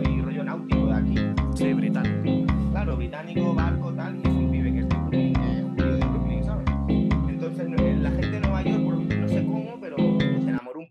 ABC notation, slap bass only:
X:1
M:4/4
L:1/16
Q:1/4=68
K:Dblyd
V:1 name="Slap bass" clef=bass
D,, z2 D,,2 A,, D,, z2 A,, z D,,3 z2 | E,, z2 E,,2 D,, E,, z B,,, z E,, B,,,3 D,, z | D,, z2 D,,2 A,, D,, z2 A,, z4 D, z |]